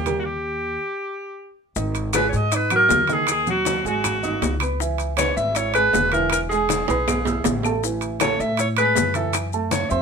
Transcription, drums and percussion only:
0.06 high bongo, high conga, high timbale, maracas
1.76 high bongo, high conga, maracas
1.95 high conga, high timbale, maracas
2.13 high bongo, high conga, high timbale, low timbale, claves, maracas
2.33 high bongo, high conga, maracas
2.52 high bongo, high conga, high timbale, maracas
2.70 high bongo, high conga, high timbale, claves, maracas
2.89 high bongo, low bongo, high conga, low timbale, maracas
3.07 high bongo, high conga, high timbale, maracas
3.27 high bongo, high conga, high timbale, claves, maracas
3.47 high bongo, high conga, maracas
3.65 high bongo, high conga, high timbale, low timbale, maracas
3.85 high bongo, high conga, maracas
4.04 high bongo, high conga, low conga, high timbale, claves, maracas
4.23 high bongo, high conga, low conga, maracas
4.42 high bongo, low bongo, high conga, high timbale, low timbale, maracas
4.60 high conga, high timbale, claves, maracas
4.80 high bongo, high conga, maracas
4.98 high conga, high timbale, maracas
5.17 high bongo, high conga, high timbale, low timbale, claves, maracas
5.37 high bongo, high conga, maracas
5.55 high bongo, high conga, high timbale, maracas
5.74 high bongo, high conga, high timbale, claves, maracas
5.93 high bongo, low bongo, high conga, low timbale, maracas
6.12 high bongo, high conga, high timbale, maracas
6.30 high bongo, high conga, high timbale, claves, maracas
6.51 high bongo, high conga, maracas
6.69 high bongo, high conga, high timbale, low timbale, maracas
6.88 high bongo, high conga, high timbale, maracas
7.07 high bongo, high conga, low conga, low timbale, claves, maracas
7.25 high bongo, high conga, low conga, low timbale, maracas
7.44 high bongo, low bongo, high conga, low timbale, maracas
7.63 high conga, low timbale, claves, maracas
7.83 high bongo, high conga, maracas
8.01 high conga, high timbale, maracas
8.20 high bongo, high conga, high timbale, low timbale, claves, maracas
8.39 high bongo, high conga, maracas
8.57 high bongo, high conga, high timbale, maracas
8.77 high bongo, high conga, high timbale, claves, maracas
8.95 high bongo, low bongo, high conga, low timbale, maracas
9.14 high bongo, high conga, high timbale, maracas
9.33 high bongo, high conga, high timbale, claves, maracas
9.53 high bongo, high conga, maracas
9.71 high bongo, high conga, high timbale, low timbale, maracas
9.90 high bongo, high conga, maracas

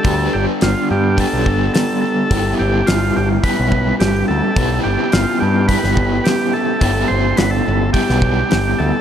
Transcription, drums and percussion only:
0.04 kick, open hi-hat
0.61 snare, open hi-hat
1.18 kick, open hi-hat
1.46 kick
1.74 snare, open hi-hat
2.31 kick, open hi-hat
2.87 snare, open hi-hat
3.44 kick, open hi-hat
3.72 kick
4.00 snare, open hi-hat
4.56 kick, open hi-hat
5.12 snare, open hi-hat
5.69 kick, open hi-hat
5.84 snare
5.97 kick
6.25 snare, open hi-hat
6.81 kick, open hi-hat
7.37 snare, open hi-hat
7.94 kick, open hi-hat
8.09 snare
8.22 kick
8.51 snare, open hi-hat

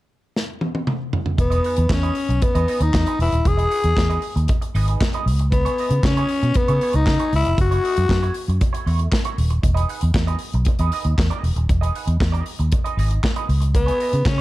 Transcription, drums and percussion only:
0.36 snare
0.61 high tom
0.75 high tom
0.87 mid tom
1.13 floor tom
1.26 floor tom
1.38 kick, closed hi-hat
1.52 closed hi-hat
1.64 open hi-hat
1.76 closed hi-hat
1.90 kick, snare, clap
2.03 closed hi-hat
2.15 open hi-hat
2.30 closed hi-hat
2.42 kick, closed hi-hat
2.55 closed hi-hat
2.68 open hi-hat
2.80 closed hi-hat
2.94 kick, snare, clap
3.07 closed hi-hat
3.20 open hi-hat
3.32 closed hi-hat
3.45 kick, closed hi-hat
3.59 closed hi-hat
3.71 open hi-hat
3.84 closed hi-hat
3.97 kick, snare, clap
4.10 closed hi-hat
4.22 open hi-hat
4.37 closed hi-hat
4.48 kick, closed hi-hat
4.62 closed hi-hat
4.75 open hi-hat
4.88 closed hi-hat
5.01 kick, snare, clap
5.13 closed hi-hat
5.28 open hi-hat
5.39 closed hi-hat
5.52 kick, closed hi-hat
5.66 closed hi-hat
5.78 open hi-hat
5.91 closed hi-hat
6.03 kick, snare, clap
6.17 closed hi-hat
6.29 open hi-hat
6.43 closed hi-hat
6.54 kick, closed hi-hat
6.68 closed hi-hat
6.81 open hi-hat
6.93 closed hi-hat
7.07 kick, snare, clap
7.19 closed hi-hat
7.33 open hi-hat
7.45 closed hi-hat
7.58 kick, closed hi-hat
7.72 closed hi-hat
7.85 open hi-hat
7.97 closed hi-hat
8.09 kick, snare, clap
8.23 closed hi-hat
8.34 open hi-hat
8.50 closed hi-hat
8.61 kick, closed hi-hat
8.74 closed hi-hat
8.87 open hi-hat
8.99 closed hi-hat
9.12 kick, snare, clap
9.25 closed hi-hat
9.38 open hi-hat
9.50 closed hi-hat
9.63 kick, closed hi-hat
9.77 closed hi-hat
9.89 open hi-hat
10.01 closed hi-hat
10.14 kick, snare, clap
10.28 closed hi-hat
10.39 open hi-hat
10.53 closed hi-hat
10.65 kick, closed hi-hat
10.79 closed hi-hat
10.92 open hi-hat
11.04 closed hi-hat
11.18 kick, snare, clap
11.31 closed hi-hat
11.44 open hi-hat
11.56 closed hi-hat
11.69 kick, closed hi-hat
11.83 closed hi-hat
11.95 open hi-hat
12.08 closed hi-hat
12.20 kick, snare, clap
12.35 closed hi-hat
12.46 open hi-hat
12.60 closed hi-hat
12.72 kick, closed hi-hat
12.86 closed hi-hat
12.99 open hi-hat
13.11 closed hi-hat
13.24 kick, snare, clap
13.36 closed hi-hat
13.49 open hi-hat
13.62 closed hi-hat
13.75 kick, closed hi-hat
13.88 closed hi-hat
14.00 open hi-hat
14.13 closed hi-hat
14.26 kick, snare, clap

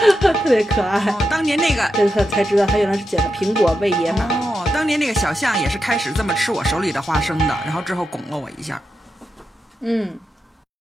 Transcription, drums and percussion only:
0.10 closed hi-hat
0.21 kick, closed hi-hat
0.34 cross-stick, low agogo
0.46 closed hi-hat
0.59 closed hi-hat
0.71 kick, cross-stick, closed hi-hat, low agogo
0.95 closed hi-hat
1.09 closed hi-hat
1.20 kick, cross-stick, closed hi-hat, low agogo
1.45 closed hi-hat
1.58 cross-stick, closed hi-hat, low agogo
1.70 kick, closed hi-hat
1.94 cross-stick, closed hi-hat, low agogo
2.07 closed hi-hat
2.19 kick, closed hi-hat
2.32 cross-stick, low agogo
2.44 closed hi-hat
2.57 closed hi-hat
2.68 kick, cross-stick, closed hi-hat, low agogo
2.93 closed hi-hat
3.07 closed hi-hat
3.18 kick, cross-stick, closed hi-hat, low agogo
3.43 closed hi-hat
3.56 cross-stick, closed hi-hat, low agogo
3.67 kick, closed hi-hat
3.92 cross-stick, closed hi-hat, low agogo
4.05 closed hi-hat
4.17 kick, closed hi-hat
4.30 cross-stick, low agogo
4.41 closed hi-hat
4.55 closed hi-hat
4.66 kick, cross-stick, closed hi-hat, low agogo
4.91 closed hi-hat
5.05 closed hi-hat
5.16 kick, cross-stick, closed hi-hat, low agogo
5.41 closed hi-hat
5.54 cross-stick, closed hi-hat, low agogo
5.66 kick, closed hi-hat
5.91 cross-stick, closed hi-hat, low agogo
6.05 closed hi-hat
6.16 kick, closed hi-hat
6.29 cross-stick, low agogo
6.41 closed hi-hat
6.54 closed hi-hat
6.65 kick, cross-stick, closed hi-hat, low agogo
6.90 closed hi-hat
7.03 closed hi-hat
7.14 kick, cross-stick, closed hi-hat, low agogo
7.40 kick, crash, low agogo

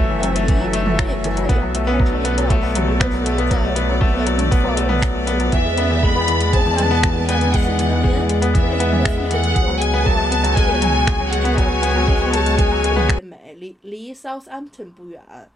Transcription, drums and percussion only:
0.23 closed hi-hat
0.36 closed hi-hat
0.48 kick, closed hi-hat
0.73 closed hi-hat
0.86 mid tom
0.99 finger snap, kick, closed hi-hat
1.24 closed hi-hat
1.37 closed hi-hat
1.49 kick, closed hi-hat
1.75 closed hi-hat
2.00 kick
2.25 closed hi-hat
2.38 closed hi-hat
2.50 kick, closed hi-hat
2.75 closed hi-hat, mid tom
3.00 finger snap, kick, closed hi-hat
3.26 closed hi-hat
3.38 closed hi-hat
3.51 kick, closed hi-hat
3.76 closed hi-hat
4.01 kick
4.27 closed hi-hat
4.39 closed hi-hat, mid tom
4.52 kick, closed hi-hat
4.77 closed hi-hat
4.90 mid tom
5.02 finger snap, kick, closed hi-hat
5.27 closed hi-hat
5.40 closed hi-hat
5.52 kick, closed hi-hat
5.78 closed hi-hat
6.03 kick
6.28 closed hi-hat
6.40 closed hi-hat
6.53 kick, closed hi-hat
6.78 closed hi-hat, mid tom
7.03 finger snap, kick, closed hi-hat
7.29 closed hi-hat
7.41 closed hi-hat
7.54 kick, closed hi-hat
7.79 closed hi-hat
8.04 kick
8.29 closed hi-hat
8.42 closed hi-hat
8.55 kick, closed hi-hat
8.80 closed hi-hat
8.93 mid tom
9.05 finger snap, kick, closed hi-hat
9.31 closed hi-hat
9.44 closed hi-hat
9.56 kick, closed hi-hat
9.82 closed hi-hat
10.06 kick
10.32 closed hi-hat
10.44 closed hi-hat
10.57 kick, closed hi-hat
10.82 closed hi-hat, mid tom
11.07 finger snap, kick, closed hi-hat
11.33 closed hi-hat
11.45 closed hi-hat
11.57 kick, closed hi-hat
11.83 closed hi-hat
12.08 kick
12.33 closed hi-hat
12.46 closed hi-hat
12.58 kick, closed hi-hat
12.84 closed hi-hat
12.97 mid tom
13.09 finger snap, kick, closed hi-hat

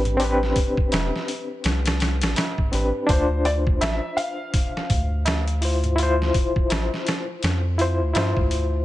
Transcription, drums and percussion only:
0.05 closed hi-hat, tabla ge
0.20 open hi-hat
0.43 snare
0.56 kick, open hi-hat
0.77 kick
0.92 snare, open hi-hat, tabla na
1.16 snare
1.28 open hi-hat
1.64 snare, open hi-hat
1.86 snare, open hi-hat
2.00 snare, open hi-hat
2.22 snare, open hi-hat
2.36 snare, open hi-hat, tabla na
2.58 kick, tabla ge
2.73 open hi-hat
3.09 kick, open hi-hat
3.45 open hi-hat
3.67 kick
3.81 snare, open hi-hat, tabla na
4.18 open hi-hat
4.54 kick, open hi-hat
4.77 snare
4.89 kick, open hi-hat, tabla ge
5.25 snare, open hi-hat, tabla na
5.48 closed hi-hat
5.62 open hi-hat
5.84 closed hi-hat, tabla ge
5.98 open hi-hat
6.22 snare
6.34 kick, open hi-hat
6.56 kick
6.70 snare, open hi-hat, tabla na
6.94 snare
7.07 snare, open hi-hat
7.43 snare, open hi-hat
7.79 open hi-hat
8.15 snare, open hi-hat, tabla na
8.37 kick, tabla ge
8.51 open hi-hat

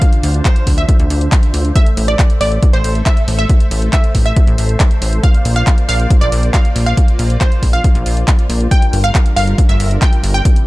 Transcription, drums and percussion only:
0.02 kick, closed hi-hat
0.13 closed hi-hat
0.23 open hi-hat
0.34 closed hi-hat
0.45 kick, clap, closed hi-hat
0.56 closed hi-hat
0.67 kick, open hi-hat
0.78 closed hi-hat
0.89 kick, closed hi-hat
1.00 closed hi-hat
1.10 open hi-hat
1.21 closed hi-hat
1.32 kick, clap, closed hi-hat
1.43 closed hi-hat
1.54 open hi-hat
1.65 closed hi-hat
1.76 kick, closed hi-hat
1.86 closed hi-hat
1.97 open hi-hat
2.08 closed hi-hat
2.19 kick, clap, closed hi-hat
2.30 closed hi-hat
2.41 open hi-hat
2.52 closed hi-hat
2.63 kick, closed hi-hat
2.73 closed hi-hat
2.84 open hi-hat
2.95 closed hi-hat
3.06 kick, clap, closed hi-hat
3.17 closed hi-hat
3.28 open hi-hat
3.39 closed hi-hat
3.49 kick, closed hi-hat
3.60 closed hi-hat
3.71 open hi-hat
3.82 closed hi-hat
3.93 kick, clap, closed hi-hat
4.04 closed hi-hat
4.15 kick, open hi-hat
4.26 closed hi-hat
4.36 kick, closed hi-hat
4.47 closed hi-hat
4.58 open hi-hat
4.69 closed hi-hat
4.80 kick, clap, closed hi-hat
4.91 closed hi-hat
5.02 open hi-hat
5.13 closed hi-hat
5.23 kick, closed hi-hat
5.34 closed hi-hat
5.45 open hi-hat
5.56 closed hi-hat
5.67 kick, clap, closed hi-hat
5.78 closed hi-hat
5.89 open hi-hat
6.00 closed hi-hat
6.10 kick, closed hi-hat
6.21 closed hi-hat
6.32 open hi-hat
6.43 closed hi-hat
6.54 kick, clap, closed hi-hat
6.65 closed hi-hat
6.76 open hi-hat
6.87 closed hi-hat
6.97 kick, closed hi-hat
7.08 closed hi-hat
7.19 open hi-hat
7.30 closed hi-hat
7.41 kick, clap, closed hi-hat
7.52 closed hi-hat
7.63 kick, open hi-hat
7.73 closed hi-hat
7.84 kick, closed hi-hat
7.95 closed hi-hat
8.06 open hi-hat
8.17 closed hi-hat
8.28 kick, clap, closed hi-hat
8.39 closed hi-hat
8.50 open hi-hat
8.61 closed hi-hat
8.71 kick, closed hi-hat
8.82 closed hi-hat
8.93 open hi-hat
9.04 closed hi-hat
9.15 kick, clap, closed hi-hat
9.26 closed hi-hat
9.37 open hi-hat
9.47 closed hi-hat
9.58 kick, closed hi-hat
9.69 closed hi-hat
9.80 open hi-hat
9.91 closed hi-hat
10.02 kick, clap, closed hi-hat
10.13 closed hi-hat
10.24 open hi-hat
10.34 closed hi-hat
10.45 kick, closed hi-hat
10.56 closed hi-hat

